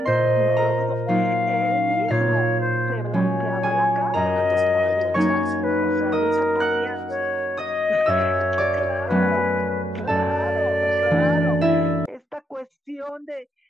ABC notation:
X:1
M:4/4
L:1/16
Q:1/4=59
K:F#phr
V:1 name="Flute"
_e4 =f4 c2 =c2 ^c4 | [K:Blyd] d4 c2 B2 A4 c2 d2 | c4 B3 z =d8 |]
V:2 name="Harp"
[_B=c_b=c']2 [Bb]6 [=F=f]6 [^G^g]2 | [K:Blyd] [Aa]4 [cc']4 [dd']2 [ff']4 [dd']2 | [=e=e']2 [=d=d']6 [=A=a]6 [=Ee]2 |]
V:3 name="Harp"
[_B,,_B,=F]4 [_G,B,_EF]4 ^A,,4 [^F,^G,C]4 | [K:Blyd] F,,4 [F,A,CD]12 | F,,4 [F,=A,B,C]4 F,,4 [=E,A,=D]4 |]